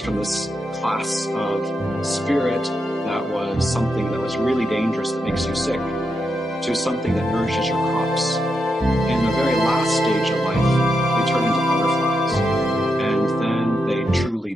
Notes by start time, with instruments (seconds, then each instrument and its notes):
0.02 double bass section C2, timpani C3, cello section C3, trombone section E3 G3, bassoon E3, french horn section C4 G4, clarinet G4, violin section C5 G5, oboe C5, viola section C5, flute section E5
0.49 viola section A4
0.95 viola section G4
1.81 double bass section G1, cello section G2, violin section A4 F5, viola section C5, flute section D5
2.26 viola section A4
2.70 viola section G4
3.13 viola section A4
3.55 double bass section E1, cello section E2, trombone section E3 G3, bassoon E3, french horn section C4 G4, violin section G4 E5, clarinet G4, viola section G4, flute section C5, oboe C5
5.27 double bass section E1, cello section E2, violin section F4 D5, flute section B4, viola section C5
5.73 viola section B4
6.18 violin section C5 G5, flute section E5
7.05 double bass section F1, cello section F2, trombone section C3 E3, bassoon E3, french horn section C4 A4, viola section A4, clarinet A4, violin section C5 A5, oboe C5, flute section F5
7.50 viola section C5
7.94 viola section D5
8.80 double bass section C2, cello section C2, trombone section C3 E3, french horn section C4 A4, viola section C5, violin section E5 C6, flute section A5
10.54 double bass section C2, timpani C3, trombone section C3 E3, cello section C3, bassoon E3, french horn section C4 G4, clarinet G4, oboe C5, violin section F5 D6, flute section B5
12.30 double bass section G1, cello section G2, trombone section C3 E3, french horn section C4 G4, viola section A4, violin section E5 C6, flute section G5
12.75 viola section G4
13.20 viola section A4
13.64 viola section G4
14.07 double bass section F1, cello section F2, trombone section D3 F3, bassoon F3, french horn section A3 F4, viola section F4, clarinet A4, oboe D5, violin section D5 A5, flute section F5